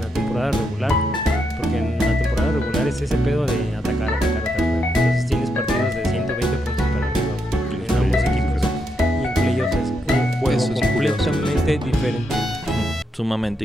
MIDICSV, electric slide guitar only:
0, 0, Header, 1, 2, 480
1, 0, Start_track
1, 0, Key_signature, 3, "major"
1, 0, Tempo, 368098
1, 203, Time_signature, 4, 2, 24, 8
1, 16981, End_track
2, 0, Start_track
2, 0, Title_t, "Electric slide guitar"
2, 0, Program_c, 0, 29
2, 1181, Note_on_c, 0, 83, 94
2, 1475, Note_off_c, 0, 83, 0
2, 1485, Note_on_c, 0, 81, 84
2, 1644, Note_off_c, 0, 81, 0
2, 1653, Note_on_c, 0, 78, 105
2, 2358, Note_off_c, 0, 78, 0
2, 2358, Note_on_c, 0, 76, 105
2, 2581, Note_off_c, 0, 76, 0
2, 2636, Note_on_c, 0, 76, 84
2, 2924, Note_off_c, 0, 76, 0
2, 2938, Note_on_c, 0, 73, 80
2, 3091, Note_off_c, 0, 73, 0
2, 3099, Note_on_c, 0, 71, 83
2, 3395, Note_off_c, 0, 71, 0
2, 3411, Note_on_c, 0, 71, 95
2, 3870, Note_off_c, 0, 71, 0
2, 5324, Note_on_c, 0, 71, 103
2, 5484, Note_off_c, 0, 71, 0
2, 5497, Note_on_c, 0, 73, 95
2, 5794, Note_off_c, 0, 73, 0
2, 5815, Note_on_c, 0, 76, 93
2, 6272, Note_off_c, 0, 76, 0
2, 6299, Note_on_c, 0, 78, 96
2, 6447, Note_off_c, 0, 78, 0
2, 6452, Note_on_c, 0, 76, 95
2, 6752, Note_off_c, 0, 76, 0
2, 7252, Note_on_c, 0, 73, 97
2, 7409, Note_off_c, 0, 73, 0
2, 7428, Note_on_c, 0, 76, 93
2, 8186, Note_off_c, 0, 76, 0
2, 8205, Note_on_c, 0, 73, 86
2, 8365, Note_off_c, 0, 73, 0
2, 8384, Note_on_c, 0, 71, 86
2, 8678, Note_off_c, 0, 71, 0
2, 8695, Note_on_c, 0, 69, 82
2, 8851, Note_off_c, 0, 69, 0
2, 8861, Note_on_c, 0, 71, 92
2, 9157, Note_off_c, 0, 71, 0
2, 9159, Note_on_c, 0, 69, 103
2, 10090, Note_off_c, 0, 69, 0
2, 10610, Note_on_c, 0, 76, 95
2, 10772, Note_off_c, 0, 76, 0
2, 10772, Note_on_c, 0, 78, 86
2, 11700, Note_off_c, 0, 78, 0
2, 11731, Note_on_c, 0, 76, 87
2, 12031, Note_off_c, 0, 76, 0
2, 12056, Note_on_c, 0, 78, 94
2, 12210, Note_off_c, 0, 78, 0
2, 12216, Note_on_c, 0, 76, 93
2, 12500, Note_off_c, 0, 76, 0
2, 12515, Note_on_c, 0, 76, 94
2, 12679, Note_off_c, 0, 76, 0
2, 13162, Note_on_c, 0, 78, 107
2, 13827, Note_off_c, 0, 78, 0
2, 13827, Note_on_c, 0, 76, 107
2, 14094, Note_off_c, 0, 76, 0
2, 14105, Note_on_c, 0, 76, 85
2, 14417, Note_off_c, 0, 76, 0
2, 14429, Note_on_c, 0, 73, 86
2, 14583, Note_off_c, 0, 73, 0
2, 14588, Note_on_c, 0, 71, 86
2, 14898, Note_off_c, 0, 71, 0
2, 14903, Note_on_c, 0, 69, 104
2, 15538, Note_off_c, 0, 69, 0
2, 16981, End_track
0, 0, End_of_file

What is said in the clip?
la temporada regular. Porque en la temporada regular es ese pedo de atacar, atacar, atacar. Entonces tienes partidos de 120 puntos para arriba, güey. En ambos equipos. Y en playoffs es un juego Eso es curioso. completamente diferente, güey. Sumamente